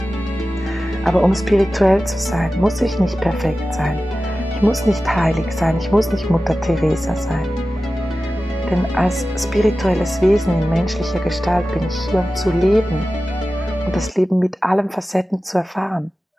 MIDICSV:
0, 0, Header, 1, 6, 480
1, 0, Start_track
1, 0, Key_signature, 2, "minor"
1, 0, Tempo, 530973
1, 1797, Time_signature, 4, 2, 24, 8
1, 12757, End_track
2, 0, Start_track
2, 0, Title_t, "Soft synth lead"
2, 0, Program_c, 0, 80
2, 1796, Note_on_c, 0, 74, 103
2, 2763, Note_on_c, 0, 73, 92
2, 2777, Note_off_c, 0, 74, 0
2, 3008, Note_on_c, 0, 71, 84
2, 3021, Note_off_c, 0, 73, 0
2, 3243, Note_off_c, 0, 71, 0
2, 3257, Note_on_c, 0, 78, 104
2, 3731, Note_on_c, 0, 76, 103
2, 3744, Note_off_c, 0, 78, 0
2, 4691, Note_on_c, 0, 74, 96
2, 4704, Note_off_c, 0, 76, 0
2, 4931, Note_on_c, 0, 73, 86
2, 4944, Note_off_c, 0, 74, 0
2, 5161, Note_on_c, 0, 71, 89
2, 5174, Note_off_c, 0, 73, 0
2, 5394, Note_on_c, 0, 74, 88
2, 5408, Note_off_c, 0, 71, 0
2, 5634, Note_on_c, 0, 73, 109
2, 5648, Note_off_c, 0, 74, 0
2, 6591, Note_off_c, 0, 73, 0
2, 6596, Note_on_c, 0, 71, 105
2, 7013, Note_on_c, 0, 78, 76
2, 7026, Note_off_c, 0, 71, 0
2, 7089, Note_on_c, 0, 76, 102
2, 7103, Note_off_c, 0, 78, 0
2, 7577, Note_on_c, 0, 73, 95
2, 7591, Note_off_c, 0, 76, 0
2, 8047, Note_off_c, 0, 73, 0
2, 8069, Note_on_c, 0, 73, 104
2, 8308, Note_on_c, 0, 71, 98
2, 8322, Note_off_c, 0, 73, 0
2, 9017, Note_on_c, 0, 76, 100
2, 9031, Note_off_c, 0, 71, 0
2, 9506, Note_on_c, 0, 74, 110
2, 9519, Note_off_c, 0, 76, 0
2, 10452, Note_off_c, 0, 74, 0
2, 10459, Note_on_c, 0, 73, 100
2, 10697, Note_on_c, 0, 71, 91
2, 10711, Note_off_c, 0, 73, 0
2, 10939, Note_on_c, 0, 78, 110
2, 10953, Note_off_c, 0, 71, 0
2, 11419, Note_on_c, 0, 76, 105
2, 11433, Note_off_c, 0, 78, 0
2, 12024, Note_on_c, 0, 78, 97
2, 12038, Note_off_c, 0, 76, 0
2, 12120, Note_on_c, 0, 76, 91
2, 12134, Note_off_c, 0, 78, 0
2, 12210, Note_on_c, 0, 74, 95
2, 12223, Note_off_c, 0, 76, 0
2, 12293, Note_on_c, 0, 76, 99
2, 12307, Note_off_c, 0, 74, 0
2, 12384, Note_on_c, 0, 74, 105
2, 12398, Note_off_c, 0, 76, 0
2, 12621, Note_on_c, 0, 73, 95
2, 12635, Note_off_c, 0, 74, 0
2, 12757, Note_off_c, 0, 73, 0
2, 12757, End_track
3, 0, Start_track
3, 0, Title_t, "Synth arpeggio sound"
3, 0, Program_c, 1, 84
3, 118, Note_on_c, 1, 69, 76
3, 173, Note_off_c, 1, 69, 0
3, 240, Note_on_c, 1, 73, 77
3, 272, Note_off_c, 1, 73, 0
3, 358, Note_on_c, 1, 69, 103
3, 414, Note_off_c, 1, 69, 0
3, 599, Note_on_c, 1, 79, 81
3, 631, Note_off_c, 1, 79, 0
3, 720, Note_on_c, 1, 69, 75
3, 774, Note_off_c, 1, 69, 0
3, 838, Note_on_c, 1, 73, 88
3, 871, Note_off_c, 1, 73, 0
3, 963, Note_on_c, 1, 69, 95
3, 1016, Note_off_c, 1, 69, 0
3, 1199, Note_on_c, 1, 76, 83
3, 1254, Note_off_c, 1, 76, 0
3, 1323, Note_on_c, 1, 79, 85
3, 1376, Note_off_c, 1, 79, 0
3, 1441, Note_on_c, 1, 79, 106
3, 1495, Note_off_c, 1, 79, 0
3, 1558, Note_on_c, 1, 73, 77
3, 1613, Note_off_c, 1, 73, 0
3, 1800, Note_on_c, 1, 69, 87
3, 1854, Note_off_c, 1, 69, 0
3, 1914, Note_on_c, 1, 71, 77
3, 1949, Note_off_c, 1, 71, 0
3, 2037, Note_on_c, 1, 69, 113
3, 2093, Note_off_c, 1, 69, 0
3, 2279, Note_on_c, 1, 78, 85
3, 2311, Note_off_c, 1, 78, 0
3, 2404, Note_on_c, 1, 69, 84
3, 2457, Note_off_c, 1, 69, 0
3, 2516, Note_on_c, 1, 71, 80
3, 2550, Note_off_c, 1, 71, 0
3, 2640, Note_on_c, 1, 69, 100
3, 2694, Note_off_c, 1, 69, 0
3, 2877, Note_on_c, 1, 78, 74
3, 2911, Note_off_c, 1, 78, 0
3, 2995, Note_on_c, 1, 69, 78
3, 3052, Note_off_c, 1, 69, 0
3, 3115, Note_on_c, 1, 71, 80
3, 3149, Note_off_c, 1, 71, 0
3, 3232, Note_on_c, 1, 69, 100
3, 3290, Note_off_c, 1, 69, 0
3, 3478, Note_on_c, 1, 78, 83
3, 3511, Note_off_c, 1, 78, 0
3, 3598, Note_on_c, 1, 69, 75
3, 3653, Note_off_c, 1, 69, 0
3, 3715, Note_on_c, 1, 71, 85
3, 3750, Note_off_c, 1, 71, 0
3, 3831, Note_on_c, 1, 69, 102
3, 3890, Note_off_c, 1, 69, 0
3, 4077, Note_on_c, 1, 78, 84
3, 4111, Note_off_c, 1, 78, 0
3, 4203, Note_on_c, 1, 69, 84
3, 4256, Note_off_c, 1, 69, 0
3, 4317, Note_on_c, 1, 71, 79
3, 4350, Note_off_c, 1, 71, 0
3, 4435, Note_on_c, 1, 69, 101
3, 4492, Note_off_c, 1, 69, 0
3, 4680, Note_on_c, 1, 78, 89
3, 4712, Note_off_c, 1, 78, 0
3, 4800, Note_on_c, 1, 69, 75
3, 4854, Note_off_c, 1, 69, 0
3, 4916, Note_on_c, 1, 71, 80
3, 4950, Note_off_c, 1, 71, 0
3, 5043, Note_on_c, 1, 69, 99
3, 5096, Note_off_c, 1, 69, 0
3, 5280, Note_on_c, 1, 78, 77
3, 5312, Note_off_c, 1, 78, 0
3, 5398, Note_on_c, 1, 69, 80
3, 5453, Note_off_c, 1, 69, 0
3, 5519, Note_on_c, 1, 71, 69
3, 5552, Note_off_c, 1, 71, 0
3, 5638, Note_on_c, 1, 68, 100
3, 5693, Note_off_c, 1, 68, 0
3, 5886, Note_on_c, 1, 76, 81
3, 5915, Note_off_c, 1, 76, 0
3, 6000, Note_on_c, 1, 68, 81
3, 6054, Note_off_c, 1, 68, 0
3, 6122, Note_on_c, 1, 71, 84
3, 6153, Note_off_c, 1, 71, 0
3, 6238, Note_on_c, 1, 68, 110
3, 6293, Note_off_c, 1, 68, 0
3, 6483, Note_on_c, 1, 76, 78
3, 6513, Note_off_c, 1, 76, 0
3, 6608, Note_on_c, 1, 68, 89
3, 6658, Note_off_c, 1, 68, 0
3, 6726, Note_on_c, 1, 71, 78
3, 6755, Note_off_c, 1, 71, 0
3, 6840, Note_on_c, 1, 68, 109
3, 6894, Note_off_c, 1, 68, 0
3, 7082, Note_on_c, 1, 76, 91
3, 7113, Note_off_c, 1, 76, 0
3, 7202, Note_on_c, 1, 68, 80
3, 7255, Note_off_c, 1, 68, 0
3, 7327, Note_on_c, 1, 71, 79
3, 7356, Note_off_c, 1, 71, 0
3, 7444, Note_on_c, 1, 68, 96
3, 7496, Note_off_c, 1, 68, 0
3, 7683, Note_on_c, 1, 76, 82
3, 7714, Note_off_c, 1, 76, 0
3, 7796, Note_on_c, 1, 68, 82
3, 7852, Note_off_c, 1, 68, 0
3, 7921, Note_on_c, 1, 71, 80
3, 7953, Note_off_c, 1, 71, 0
3, 8042, Note_on_c, 1, 68, 101
3, 8095, Note_off_c, 1, 68, 0
3, 8279, Note_on_c, 1, 76, 85
3, 8312, Note_off_c, 1, 76, 0
3, 8406, Note_on_c, 1, 68, 78
3, 8457, Note_off_c, 1, 68, 0
3, 8519, Note_on_c, 1, 71, 85
3, 8552, Note_off_c, 1, 71, 0
3, 8638, Note_on_c, 1, 68, 96
3, 8694, Note_off_c, 1, 68, 0
3, 8884, Note_on_c, 1, 83, 106
3, 8914, Note_off_c, 1, 83, 0
3, 8997, Note_on_c, 1, 73, 89
3, 9053, Note_off_c, 1, 73, 0
3, 9125, Note_on_c, 1, 73, 82
3, 9155, Note_off_c, 1, 73, 0
3, 9247, Note_on_c, 1, 71, 84
3, 9275, Note_off_c, 1, 71, 0
3, 9363, Note_on_c, 1, 71, 98
3, 9416, Note_off_c, 1, 71, 0
3, 9481, Note_on_c, 1, 69, 83
3, 9535, Note_off_c, 1, 69, 0
3, 9598, Note_on_c, 1, 71, 72
3, 9631, Note_off_c, 1, 71, 0
3, 9726, Note_on_c, 1, 69, 103
3, 9777, Note_off_c, 1, 69, 0
3, 9965, Note_on_c, 1, 69, 89
3, 10017, Note_off_c, 1, 69, 0
3, 10088, Note_on_c, 1, 69, 83
3, 10138, Note_off_c, 1, 69, 0
3, 10210, Note_on_c, 1, 71, 78
3, 10237, Note_off_c, 1, 71, 0
3, 10335, Note_on_c, 1, 69, 99
3, 10382, Note_off_c, 1, 69, 0
3, 10567, Note_on_c, 1, 69, 80
3, 10618, Note_off_c, 1, 69, 0
3, 10684, Note_on_c, 1, 69, 77
3, 10736, Note_off_c, 1, 69, 0
3, 10801, Note_on_c, 1, 71, 79
3, 10833, Note_off_c, 1, 71, 0
3, 10923, Note_on_c, 1, 69, 109
3, 10976, Note_off_c, 1, 69, 0
3, 11166, Note_on_c, 1, 69, 75
3, 11217, Note_off_c, 1, 69, 0
3, 11281, Note_on_c, 1, 69, 74
3, 11335, Note_off_c, 1, 69, 0
3, 11402, Note_on_c, 1, 71, 90
3, 11433, Note_off_c, 1, 71, 0
3, 11524, Note_on_c, 1, 69, 98
3, 11576, Note_off_c, 1, 69, 0
3, 11764, Note_on_c, 1, 69, 78
3, 11816, Note_off_c, 1, 69, 0
3, 11882, Note_on_c, 1, 69, 79
3, 11935, Note_off_c, 1, 69, 0
3, 12002, Note_on_c, 1, 71, 83
3, 12033, Note_off_c, 1, 71, 0
3, 12126, Note_on_c, 1, 69, 111
3, 12177, Note_off_c, 1, 69, 0
3, 12364, Note_on_c, 1, 69, 88
3, 12416, Note_off_c, 1, 69, 0
3, 12482, Note_on_c, 1, 69, 75
3, 12535, Note_off_c, 1, 69, 0
3, 12599, Note_on_c, 1, 71, 81
3, 12632, Note_off_c, 1, 71, 0
3, 12718, Note_on_c, 1, 69, 103
3, 12757, Note_off_c, 1, 69, 0
3, 12757, End_track
4, 0, Start_track
4, 0, Title_t, "String quartet"
4, 0, Program_c, 2, 48
4, 0, Note_on_c, 2, 47, 75
4, 0, Note_on_c, 2, 55, 92
4, 0, Note_on_c, 2, 64, 87
4, 0, Note_on_c, 2, 73, 74
4, 1779, Note_off_c, 2, 47, 0
4, 1790, Note_on_c, 2, 47, 84
4, 1792, Note_off_c, 2, 55, 0
4, 1800, Note_off_c, 2, 73, 0
4, 2049, Note_on_c, 2, 69, 77
4, 2370, Note_on_c, 2, 59, 85
4, 2824, Note_off_c, 2, 64, 0
4, 3523, Note_on_c, 2, 74, 89
4, 5631, Note_off_c, 2, 69, 0
4, 5636, Note_off_c, 2, 74, 0
4, 7116, Note_on_c, 2, 68, 68
4, 7370, Note_on_c, 2, 76, 76
4, 9480, Note_off_c, 2, 68, 0
4, 9931, Note_on_c, 2, 69, 70
4, 10174, Note_off_c, 2, 76, 0
4, 10910, Note_on_c, 2, 74, 85
4, 12757, Note_off_c, 2, 47, 0
4, 12757, Note_off_c, 2, 59, 0
4, 12757, Note_off_c, 2, 69, 0
4, 12757, Note_off_c, 2, 74, 0
4, 12757, End_track
5, 0, Start_track
5, 0, Title_t, "Felt piano"
5, 0, Program_c, 3, 0
5, 0, Control_c, 3, 64, 127
5, 0, Note_on_c, 3, 57, 87
5, 0, Note_on_c, 3, 61, 81
5, 0, Note_on_c, 3, 64, 103
5, 0, Note_on_c, 3, 67, 77
5, 105, Note_off_c, 3, 57, 0
5, 118, Note_off_c, 3, 61, 0
5, 118, Note_on_c, 3, 61, 78
5, 346, Note_off_c, 3, 61, 0
5, 353, Note_off_c, 3, 64, 0
5, 353, Note_on_c, 3, 64, 96
5, 583, Note_off_c, 3, 64, 0
5, 601, Note_on_c, 3, 64, 93
5, 827, Note_off_c, 3, 64, 0
5, 837, Note_on_c, 3, 57, 75
5, 1065, Note_off_c, 3, 57, 0
5, 1082, Note_on_c, 3, 57, 105
5, 1217, Note_off_c, 3, 57, 0
5, 1330, Note_on_c, 3, 61, 77
5, 1552, Note_off_c, 3, 61, 0
5, 1563, Note_on_c, 3, 57, 68
5, 1788, Note_off_c, 3, 57, 0
5, 1801, Note_on_c, 3, 57, 78
5, 1807, Control_c, 3, 64, 0
5, 1816, Note_off_c, 3, 67, 0
5, 1973, Control_c, 3, 64, 127
5, 2027, Note_off_c, 3, 57, 0
5, 2044, Note_on_c, 3, 59, 80
5, 2269, Note_off_c, 3, 59, 0
5, 2286, Note_on_c, 3, 62, 100
5, 2508, Note_off_c, 3, 62, 0
5, 2522, Note_on_c, 3, 62, 100
5, 2748, Note_off_c, 3, 62, 0
5, 2762, Note_on_c, 3, 57, 82
5, 2987, Note_off_c, 3, 57, 0
5, 3003, Note_on_c, 3, 59, 78
5, 3228, Note_off_c, 3, 59, 0
5, 3244, Note_on_c, 3, 62, 95
5, 3469, Note_off_c, 3, 62, 0
5, 3478, Note_on_c, 3, 66, 72
5, 3615, Note_off_c, 3, 66, 0
5, 3720, Note_on_c, 3, 57, 84
5, 3947, Note_off_c, 3, 57, 0
5, 3961, Note_on_c, 3, 59, 85
5, 4187, Note_off_c, 3, 59, 0
5, 4204, Note_on_c, 3, 62, 107
5, 4428, Note_off_c, 3, 62, 0
5, 4441, Note_on_c, 3, 62, 97
5, 4667, Note_off_c, 3, 62, 0
5, 4682, Note_on_c, 3, 57, 80
5, 4908, Note_off_c, 3, 57, 0
5, 4923, Note_on_c, 3, 59, 77
5, 5148, Note_off_c, 3, 59, 0
5, 5162, Note_on_c, 3, 62, 96
5, 5388, Note_off_c, 3, 62, 0
5, 5395, Note_on_c, 3, 66, 77
5, 5533, Note_off_c, 3, 66, 0
5, 5639, Note_on_c, 3, 56, 86
5, 5650, Control_c, 3, 64, 0
5, 5798, Control_c, 3, 64, 127
5, 5866, Note_off_c, 3, 56, 0
5, 5876, Note_on_c, 3, 59, 83
5, 6105, Note_off_c, 3, 59, 0
5, 6117, Note_on_c, 3, 61, 99
5, 6345, Note_off_c, 3, 61, 0
5, 6358, Note_on_c, 3, 61, 101
5, 6586, Note_off_c, 3, 61, 0
5, 6601, Note_on_c, 3, 56, 86
5, 6827, Note_off_c, 3, 56, 0
5, 6842, Note_on_c, 3, 59, 78
5, 7068, Note_off_c, 3, 59, 0
5, 7086, Note_on_c, 3, 61, 97
5, 7309, Note_off_c, 3, 61, 0
5, 7323, Note_on_c, 3, 64, 77
5, 7457, Note_off_c, 3, 64, 0
5, 7563, Note_on_c, 3, 56, 82
5, 7788, Note_off_c, 3, 56, 0
5, 7808, Note_on_c, 3, 59, 82
5, 8031, Note_off_c, 3, 59, 0
5, 8045, Note_on_c, 3, 61, 100
5, 8269, Note_off_c, 3, 61, 0
5, 8285, Note_on_c, 3, 61, 102
5, 8509, Note_off_c, 3, 61, 0
5, 8519, Note_on_c, 3, 56, 82
5, 8746, Note_off_c, 3, 56, 0
5, 8758, Note_on_c, 3, 59, 83
5, 8986, Note_off_c, 3, 59, 0
5, 9005, Note_on_c, 3, 61, 106
5, 9229, Note_off_c, 3, 61, 0
5, 9243, Note_on_c, 3, 64, 75
5, 9377, Note_off_c, 3, 64, 0
5, 9490, Control_c, 3, 64, 0
5, 9490, Note_on_c, 3, 57, 82
5, 9663, Control_c, 3, 64, 127
5, 9708, Note_off_c, 3, 57, 0
5, 9721, Note_on_c, 3, 57, 78
5, 9856, Note_off_c, 3, 57, 0
5, 9961, Note_on_c, 3, 62, 97
5, 10187, Note_off_c, 3, 62, 0
5, 10204, Note_on_c, 3, 62, 102
5, 10429, Note_off_c, 3, 62, 0
5, 10446, Note_on_c, 3, 57, 78
5, 10670, Note_off_c, 3, 57, 0
5, 10678, Note_on_c, 3, 59, 77
5, 10906, Note_off_c, 3, 59, 0
5, 10916, Note_on_c, 3, 62, 101
5, 11145, Note_off_c, 3, 62, 0
5, 11171, Note_on_c, 3, 66, 73
5, 11301, Note_off_c, 3, 66, 0
5, 11403, Note_on_c, 3, 57, 90
5, 11625, Note_off_c, 3, 57, 0
5, 11638, Note_on_c, 3, 57, 81
5, 11775, Note_off_c, 3, 57, 0
5, 11878, Note_on_c, 3, 62, 109
5, 12106, Note_off_c, 3, 62, 0
5, 12122, Note_on_c, 3, 62, 103
5, 12347, Note_off_c, 3, 62, 0
5, 12359, Note_on_c, 3, 57, 80
5, 12586, Note_off_c, 3, 57, 0
5, 12600, Note_on_c, 3, 59, 82
5, 12757, Note_off_c, 3, 59, 0
5, 12757, End_track
6, 0, Start_track
6, 0, Title_t, "Sub bass"
6, 0, Program_c, 4, 38
6, 0, Note_on_c, 4, 35, 89
6, 1774, Note_off_c, 4, 35, 0
6, 1797, Note_on_c, 4, 35, 84
6, 5613, Note_off_c, 4, 35, 0
6, 5634, Note_on_c, 4, 35, 91
6, 9452, Note_off_c, 4, 35, 0
6, 9479, Note_on_c, 4, 35, 90
6, 12757, Note_off_c, 4, 35, 0
6, 12757, End_track
0, 0, End_of_file